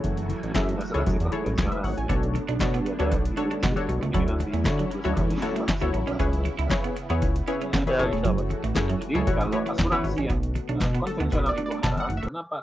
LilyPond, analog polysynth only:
\new Staff \with { instrumentName = "Analog polysynth" } { \time 4/4 \key b \dorian \tempo 4 = 117 << { r2. <gis' cis''>16 <b' e''>16 <cis'' fis''>16 <cis'' gis''>16~ | <cis'' gis''>16 r2. r8. | r1 | r1 |
r1 | r4. a'8 \tuplet 3/2 { b'8 d''8 d''8 a''8 fis''8 e''8 } | } \\ { <e' gis' a' cis''>8. r16 <e' gis' a' e''>8 r16 <e' gis' a' cis''>8 r16 <e' gis' a' cis''>8 r4 | <d' fis' a' cis''>8. r16 <d' fis' a' cis''>8 r16 <d' fis' a' cis''>8 r16 <d' fis' a' cis''>8 r16 <d' fis' a' cis''>8 r16 | <e' fis' a' cis''>8. r16 <e' fis' a' cis''>8 r16 <e' fis' a' cis''>8 r16 <e' fis' a' cis''>8 r16 <e' fis' a' cis''>8 r16 | <e' gis' b' cis''>8. r16 <e' gis' b' cis''>8 r16 <e' gis' b' cis''>8 r16 <e' gis' b' cis''>8 r16 <e' gis' b' cis''>16 <e' gis' a' cis''>8~ |
<e' gis' a' cis''>8. r16 <e' gis' a' cis''>8 r16 <e' gis' a' cis''>16 <e' fis' b' cis''>8 <e' fis' b' cis''>8 r16 <e' fis' b' cis''>8 r16 | r1 | } >> }